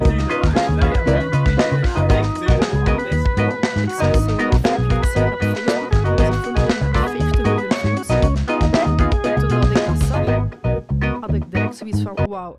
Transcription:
<<
  \new Staff \with { instrumentName = "Hollow-body jazz guitar" } { \time 4/4 \key gis \dorian \tempo 4 = 118 r8 <cis' eis' b' dis''>16 r16 <cis' eis' b' eis''>16 r16 <cis' eis' b' eis''>16 r16 <cis' eis' b' dis''>8 <cis' eis' b' dis''>16 r16 <cis' eis' b' dis''>16 r8 <cis' eis' b' dis''>16 | <b fis' ais' dis''>16 r8 <b fis' ais' dis''>16 r8 <b fis' ais' dis''>16 r8. <b fis' ais' dis''>16 r4 <b fis' ais' dis''>16 | r8 <b fis' ais' dis''>16 r16 <b fis' ais' eis''>16 r16 <b fis' ais' eis''>16 r16 <b fis' ais' dis''>16 r16 <b fis' ais' dis''>16 r16 <b fis' ais' dis''>8 r16 <b fis' ais' dis''>16 | <b fis' ais' dis''>16 r8 <b fis' ais' dis''>16 r8 <b fis' ais' dis''>8 r8 <b fis' ais' dis''>16 r4 <b fis' ais' dis''>16 |
r8 <b eis' gis' dis''>16 r16 <b eis' gis' eis''>8 <b eis' gis' eis''>16 r16 <b eis' gis' dis''>16 r16 <b eis' gis' dis''>16 r16 <b eis' gis' dis''>16 r8 <b eis' gis' dis''>16 | <b fis' ais' dis''>16 r8 <b fis' ais' dis''>16 r8 <b fis' ais' dis''>16 r8. <b fis' ais' dis''>16 r4 <b fis' ais' dis''>16 | }
  \new Staff \with { instrumentName = "Tonewheel organ" } { \time 4/4 \key gis \dorian dis'8. eis'16 gis'8. b'4.~ b'16 eis'16 dis'16~ | dis'8. fis'16 gis'8. b'4.~ b'16 fis'16 dis'16~ | dis'8. fis'16 gis'8. b'4.~ b'16 gis'16 fis'16~ | fis'8. gis'16 b'8 b'16 gis'4 b'16 cis''8 fis'16 dis'16 |
cis'8 dis'4 dis'16 gis'4. r8. | r1 | }
  \new Staff \with { instrumentName = "Fingered electric bass" } { \clef bass \time 4/4 \key gis \dorian cis,8 r16 dis,16 r16 dis,8 r16 cis,16 r16 cis16 cis,16 r16 cis16 r16 fis,,16 | gis,,8 r16 b,,16 r16 cis,8 r16 dis,16 r16 gis,16 r8 gis,16 r16 fis,,16 | gis,,8 r16 b,,16 r16 b,,8 r16 gis,,16 r16 gis,16 r8. gis,,16 fis,,16 | gis,,8 r16 b,,16 r16 cis,8 r16 dis,16 r16 gis,16 r8 gis,16 r16 b,,16 |
cis,8 r16 dis,16 r16 dis,8 r8 cis,16 b,16 b,,16 r16 dis,16 cis,16 fis,,16 | gis,,8 r16 b,,16 r16 cis,8 r16 dis,16 r16 gis,16 r8 gis,16 r16 fis,,16 | }
  \new DrumStaff \with { instrumentName = "Drums" } \drummode { \time 4/4 <hh bd>16 <hh sn>16 hh16 <hh bd sn>16 sn16 hh16 <hh bd>16 <hh bd>16 hh16 hh16 hh16 <hh bd sn>16 sn16 hh16 <hho bd sn>16 hh16 | <hh bd>16 <hh sn>16 hh16 <hh bd sn>16 sn16 hh16 <hh bd>16 hh16 hh16 bd16 hh16 hh16 sn16 <hh sn>16 hh16 <hh sn>16 | <hh bd>16 sn16 hh16 <hh bd sn>16 sn8 <hh bd>16 <hh bd>16 hh8 hh16 <hh sn>16 sn8 <hh bd sn>16 hh16 | <hh bd>16 <hh sn>16 hh16 <hh bd sn>16 sn16 hh16 <hh bd>16 hh16 hh16 <hh bd>16 hh16 hh16 sn16 <hh sn>16 hh16 <hh sn>16 |
<hh bd>16 <hh sn>16 hh16 <hh bd sn>16 sn16 hh16 <hh bd>16 <hh bd>16 hh16 hh16 hh16 <hh bd sn>16 sn16 hh16 <hho bd sn>16 hh16 | r4 r4 r4 r4 | }
>>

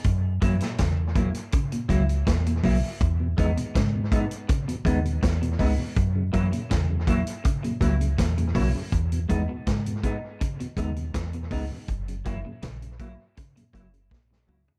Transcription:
<<
  \new Staff \with { instrumentName = "Clean electric guitar" } { \time 4/4 \key e \lydian \tempo 4 = 81 r8 <fis ais e'>8 r8 <fis ais e'>8 r8 <fis ais e'>8 r8 <fis ais e'>8 | r8 <gis b dis'>8 r8 <gis b dis'>8 r8 <gis b dis'>8 r8 <gis b dis'>8 | r8 <fis ais e'>8 r8 <fis ais e'>8 r8 <fis ais e'>8 r8 <fis ais e'>8 | r8 <gis b dis'>8 r8 <gis b dis'>8 r8 <gis b dis'>8 r8 <gis b dis'>8 |
r8 <fis ais e'>8 r8 <fis ais e'>8 r8 <fis ais e'>8 r8 <fis ais e'>8 | }
  \new Staff \with { instrumentName = "Tonewheel organ" } { \time 4/4 \key e \lydian r1 | r8 <gis dis' e'>8 r8 <gis dis' e'>8 r8 <gis dis' e'>8 r8 <gis dis' e'>8 | r8 <ais e' fis'>8 r8 <ais e' fis'>8 r8 <ais e' fis'>8 r8 <ais e' fis'>8 | r8 <gis dis' e'>8 r8 <gis dis' e'>8 r8 <gis dis' e'>8 r8 <gis dis' e'>8 |
r8 <ais e' fis'>8 r8 <ais e' fis'>8 r8 <ais e' fis'>8 r8 <ais e' fis'>8 | }
  \new Staff \with { instrumentName = "Tonewheel organ" } { \clef bass \time 4/4 \key e \lydian r1 | r16 <e, b,>16 r16 <e, b,>16 r16 <e, b,>16 r8. <e, b,>16 r16 <e, b,>16 r16 <e, b,>16 r16 <e, b,>16 | r16 <fis, cis>16 r16 <fis, cis>16 r16 <fis, cis>16 r8. <fis, cis>16 r16 <fis, cis>16 r16 <fis, cis>16 r16 <fis, cis>16 | r16 <e, b,>16 r16 <e, b,>16 r16 <e, b,>16 r8. <e, b,>16 r16 <e, b,>16 r16 <e, b,>16 r16 <e, b,>16 |
r16 <fis, cis>16 r16 <fis, cis>16 r16 <fis, cis>16 r8. <fis, cis>16 r16 <fis, cis>16 r16 <fis, cis>16 r16 <fis, cis>16 | }
  \new Staff \with { instrumentName = "Clean electric guitar" } { \clef bass \time 4/4 \key e \lydian r8 e16 ais,16 cis16 r16 ais,16 r16 cis16 ais,16 cis16 r16 ais,16 ais,16 cis16 r16 | r8 dis16 b,16 cis16 r16 b,16 r16 cis16 b,16 cis16 r16 b,16 b,16 cis16 r16 | r8 e16 ais,16 cis16 r16 ais,16 r16 cis16 ais,16 cis16 r16 ais,16 ais,16 cis16 r16 | r8 dis16 b,16 cis16 r16 b,16 r16 cis16 b,16 cis16 r16 b,16 b,16 cis16 r16 |
r8 e16 ais,16 cis16 r16 ais,16 r16 cis16 ais,16 cis16 r16 ais,16 ais,16 cis16 r16 | }
  \new Staff \with { instrumentName = "Fingered electric bass" } { \clef bass \time 4/4 \key e \lydian fis,8 fis,16 r16 e,8. r8. cis,8 e,8 b,,16 r16 | e,8 e,16 r16 gis,8. r8. dis,8 e,8 cis,16 r16 | fis,8 fis,16 r16 e,8. r8. cis,8 e,8 b,,16 r16 | e,8 e,16 r16 gis,8. r8. dis,8 e,8 cis,16 r16 |
fis,,8 fis,,16 r16 ais,,8. r8. fis,,8 ais,,8 cis,16 r16 | }
  \new DrumStaff \with { instrumentName = "Drums" } \drummode { \time 4/4 <hh bd>8 <hh bd>16 <hh sn>16 <hh bd sn>8 <hh bd>16 hh16 <hh bd>16 hh16 <hh bd>16 hh16 <hh bd sn>16 hh16 <hho bd>8 | <hh bd>8 <hh bd>16 hh16 <hh bd sn>8 <hh bd>16 hh16 <hh bd>16 hh16 <hh bd>16 hh16 <hh bd sn>16 hh16 <hho bd>8 | <hh bd>8 <hh bd>16 hh16 <hh bd sn>8 <hh bd>16 hh16 <hh bd>16 hh16 <hh bd>16 hh16 <hh bd sn>16 hh16 <hho bd>8 | <hh bd>16 hh16 <hh bd>8 <hh bd sn>16 hh16 <hh bd>8 <hh bd>16 hh16 <hh bd>16 hh16 <hh bd sn>16 hh16 <hho bd>8 |
<hh bd>16 hh16 <hh bd>8 <hh bd sn>16 hh16 <hh bd>8 <hh bd>16 hh16 <hh bd>16 hh16 <bd sn>16 sn16 toml16 tomfh16 | }
>>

